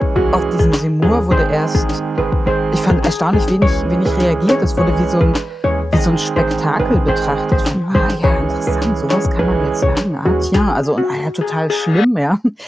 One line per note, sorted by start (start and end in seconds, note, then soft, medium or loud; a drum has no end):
0.00 0.13 E3 medium
0.00 0.14 G#3 medium
0.00 0.14 C#4 medium
0.00 0.14 G#4 medium
0.00 kick medium
0.15 0.49 C2 loud
0.15 0.55 E3 loud
0.15 0.56 G#3 medium
0.15 0.56 C#4 medium
0.15 0.28 F#4 medium
0.15 0.56 G#4 loud
0.15 kick medium
0.59 0.70 C#2 medium
0.59 0.73 E3 medium
0.59 0.73 G#3 medium
0.59 0.73 C#4 medium
0.59 0.71 G#4 medium
0.59 0.73 G#4 medium
0.59 kick medium
0.73 snare loud
0.73 clap medium
1.02 1.33 D#2 loud
1.02 1.16 E3 medium
1.02 1.17 G#3 medium
1.02 1.17 C#4 medium
1.02 1.15 G#4 medium
1.02 1.17 G#4 medium
1.31 1.53 G#1 loud
1.31 1.71 D#3 medium
1.31 1.71 G#3 medium
1.31 1.71 C4 medium
1.31 1.71 G#4 loud
1.31 1.44 C5 loud
1.31 kick loud
1.74 1.97 A1 medium
1.74 2.14 D#3 medium
1.74 2.14 G#3 medium
1.74 2.14 C4 medium
1.74 1.87 G#4 medium
1.74 2.15 G#4 medium
1.74 kick medium
1.89 snare medium
2.17 2.29 G#1 medium
2.17 2.44 D#3 medium
2.17 2.44 G#3 medium
2.17 2.44 C4 medium
2.17 2.45 G#4 medium
2.17 2.30 B4 medium
2.32 kick medium
2.46 2.80 G#1 loud
2.46 2.86 D#3 medium
2.46 2.86 G#3 medium
2.46 2.86 C4 medium
2.46 2.87 G#4 loud
2.46 2.59 C5 medium
2.90 3.12 A1 medium
2.90 3.04 D#3 medium
2.90 3.04 G#3 medium
2.90 3.04 C4 medium
2.90 3.02 G#4 medium
2.90 3.04 G#4 medium
2.90 kick medium
2.90 cross-stick loud
3.04 3.17 G#4 medium
3.04 snare loud
3.04 clap medium
3.33 3.44 G#1 medium
3.33 3.47 D#3 medium
3.33 3.47 G#3 medium
3.33 3.47 C4 medium
3.33 3.45 G#4 medium
3.33 3.47 G#4 medium
3.33 kick medium
3.48 snare medium
3.61 3.95 C#2 loud
3.61 4.02 E3 medium
3.61 4.02 G#3 medium
3.61 4.02 C#4 medium
3.61 4.02 G#4 loud
3.61 3.74 C#5 loud
3.61 kick loud
4.05 4.39 C#2 medium
4.05 4.45 E3 medium
4.05 4.45 G#3 medium
4.05 4.45 C#4 medium
4.05 4.45 G#4 medium
4.05 4.18 B4 medium
4.20 snare medium
4.48 4.75 E3 medium
4.48 4.75 G#3 medium
4.48 4.75 C#4 medium
4.48 4.75 G#4 medium
4.48 4.61 C#5 medium
4.48 snare loud
4.48 clap medium
4.63 kick medium
4.77 5.11 C2 loud
4.77 5.17 E3 medium
4.77 5.17 G#3 medium
4.77 5.17 C#4 medium
4.77 5.17 G#4 loud
4.77 4.90 C#5 medium
4.77 kick medium
5.20 5.32 C#2 medium
5.20 5.35 E3 medium
5.20 5.35 G#3 medium
5.20 5.35 C#4 medium
5.20 5.35 G#4 medium
5.20 5.33 B4 medium
5.20 kick medium
5.35 snare loud
5.35 clap medium
5.64 5.94 D#2 medium
5.64 5.78 E3 medium
5.64 5.78 G#3 medium
5.64 5.78 C#4 medium
5.64 5.78 G#4 medium
5.64 5.76 C#5 medium
5.93 6.15 G#1 loud
5.93 6.33 D#3 medium
5.93 6.33 G#3 medium
5.93 6.33 C4 medium
5.93 6.33 G#4 loud
5.93 6.05 D#5 loud
5.93 kick loud
6.36 6.58 A1 medium
6.36 6.76 D#3 medium
6.36 6.76 G#3 medium
6.36 6.76 C4 medium
6.36 6.76 G#4 medium
6.36 6.48 C5 medium
6.51 snare medium
6.79 6.90 G#1 medium
6.79 7.06 D#3 medium
6.79 7.06 G#3 medium
6.79 7.06 C4 medium
6.79 7.06 G#4 medium
6.79 6.92 B4 medium
6.94 kick medium
7.08 7.41 G#1 loud
7.08 7.48 D#3 medium
7.08 7.48 G#3 medium
7.08 7.48 C4 medium
7.08 7.48 G#4 loud
7.08 7.20 C5 medium
7.51 7.74 A1 medium
7.51 7.65 D#3 medium
7.51 7.65 G#3 medium
7.51 7.66 C4 medium
7.51 7.66 G#4 medium
7.51 7.64 C5 medium
7.51 kick medium
7.66 snare loud
7.66 clap medium
7.94 8.06 G#1 medium
7.94 8.09 D#3 medium
7.94 8.09 G#3 medium
7.94 8.09 C4 medium
7.94 8.09 G#4 medium
7.94 8.07 C5 medium
7.94 kick medium
8.10 snare medium
8.23 8.57 C#2 loud
8.23 8.63 E3 medium
8.23 8.63 G#3 medium
8.23 8.63 C#4 medium
8.23 8.63 G#4 loud
8.23 8.36 C#5 loud
8.23 kick loud
8.66 9.00 C#2 medium
8.66 9.06 E3 medium
8.66 9.07 G#3 medium
8.66 9.07 C#4 medium
8.66 9.07 G#4 medium
8.66 8.79 B4 medium
8.82 snare medium
9.10 9.37 E3 medium
9.10 9.37 G#3 medium
9.10 9.37 C#4 medium
9.10 9.37 G#4 medium
9.10 9.22 C#5 medium
9.10 snare loud
9.10 clap medium
9.25 kick loud
9.39 9.72 C2 loud
9.39 9.79 E3 loud
9.39 9.79 G#3 medium
9.39 9.79 C#4 medium
9.39 9.79 G#4 loud
9.39 9.51 B4 medium
9.39 kick medium
9.82 9.93 C#2 medium
9.82 9.96 E3 medium
9.82 9.96 G#3 medium
9.82 9.96 C#4 medium
9.82 9.96 G#4 medium
9.82 9.94 C#5 medium
9.82 kick medium
9.96 snare loud
9.96 clap medium
10.25 10.48 D#2 medium
10.25 10.39 E3 medium
10.25 10.39 G#3 medium
10.25 10.40 C#4 medium
10.25 10.38 F#4 medium
10.25 10.40 G#4 medium
10.54 10.67 G#4 loud
10.54 kick loud
10.54 snare medium
10.98 11.10 F#4 medium
11.41 11.53 G#4 medium
11.70 11.82 G#4 medium
11.70 reverse cymbal medium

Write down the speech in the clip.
auf diesen Seymour wurde erst, ich fand erstaunlich wenig, wenig reagiert. Das wurde wie so ein, wie so ein Spektakel betrachtet von, mhm. ah ja, interessant, sowas kann man jetzt sagen. Ah, tja, also und ah ja, total schlimm, ja.